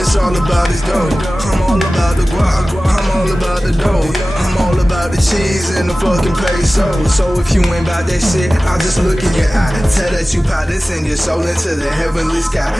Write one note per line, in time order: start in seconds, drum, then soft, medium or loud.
0.07 kick loud
0.07 open hi-hat medium
0.07 shaker soft
0.23 mid tom medium
0.23 open hi-hat soft
0.36 shaker medium
0.52 kick medium
0.52 open hi-hat soft
0.52 shaker soft
0.65 finger snap loud
0.65 open hi-hat medium
0.65 shaker soft
0.94 mid tom medium
0.94 shaker medium
1.11 open hi-hat soft
1.11 frame drum medium
1.11 shaker soft
1.24 open hi-hat medium
1.24 shaker soft
1.39 open hi-hat soft
1.52 frame drum medium
1.52 shaker medium
1.68 mid tom medium
1.68 open hi-hat medium
1.68 shaker soft
1.81 finger snap loud
1.81 open hi-hat medium
1.81 shaker soft
1.98 kick loud
1.98 open hi-hat soft
2.11 shaker medium
2.27 open hi-hat soft
2.27 shaker soft
2.39 kick loud
2.39 mid tom medium
2.39 open hi-hat medium
2.39 shaker soft
2.56 open hi-hat soft
2.69 shaker medium
2.85 kick loud
2.85 open hi-hat soft
2.85 shaker soft
2.98 finger snap loud
2.98 open hi-hat medium
2.98 shaker soft
3.14 mid tom medium
3.27 shaker medium
3.44 open hi-hat soft
3.44 shaker soft
3.57 open hi-hat medium
3.57 shaker soft
3.73 open hi-hat soft
3.85 kick loud
3.85 mid tom medium
3.85 frame drum loud
3.85 shaker medium
4.02 open hi-hat soft
4.02 shaker soft
4.15 finger snap loud
4.15 open hi-hat medium
4.15 shaker soft
4.31 open hi-hat soft
4.44 shaker medium
4.59 mid tom medium
4.59 open hi-hat soft
4.59 frame drum medium
4.59 shaker soft
4.73 kick loud
4.73 open hi-hat medium
4.73 shaker soft
4.89 open hi-hat soft
5.02 shaker medium
5.18 kick loud
5.18 open hi-hat soft
5.18 shaker soft
5.31 finger snap loud
5.31 mid tom medium
5.31 open hi-hat medium
5.31 shaker soft
5.61 shaker medium
5.76 open hi-hat soft
5.76 frame drum loud
5.76 shaker soft
5.90 open hi-hat medium
5.90 shaker soft
6.06 mid tom medium
6.06 open hi-hat soft
6.19 frame drum loud
6.19 shaker medium
6.35 open hi-hat soft
6.35 shaker soft
6.48 finger snap loud
6.48 open hi-hat medium
6.48 shaker soft
6.64 kick loud
6.64 open hi-hat soft
6.76 mid tom medium
6.76 shaker medium
6.93 open hi-hat soft
6.93 shaker soft
7.06 kick loud
7.06 open hi-hat medium
7.06 shaker soft
7.22 open hi-hat soft
7.35 shaker medium
7.51 kick loud
7.51 mid tom medium
7.51 open hi-hat soft
7.51 shaker soft
7.64 finger snap loud
7.64 open hi-hat medium
7.64 shaker soft
7.93 shaker medium
8.09 open hi-hat soft
8.09 shaker soft
8.22 mid tom medium
8.22 open hi-hat medium
8.22 shaker soft
8.38 open hi-hat soft
8.51 kick medium
8.51 frame drum medium
8.51 shaker medium
8.67 open hi-hat soft
8.67 shaker soft
8.80 finger snap loud
8.80 open hi-hat medium
8.80 shaker soft
8.97 kick medium
8.97 mid tom medium
8.97 open hi-hat soft
9.09 shaker medium
9.25 open hi-hat soft
9.25 frame drum medium
9.25 shaker soft
9.38 kick loud
9.38 open hi-hat medium
9.38 shaker soft
9.55 mid tom medium
9.55 open hi-hat soft
9.67 shaker medium
9.84 kick loud
9.84 open hi-hat soft
9.84 shaker soft
9.97 finger snap medium
9.97 open hi-hat medium
9.97 shaker soft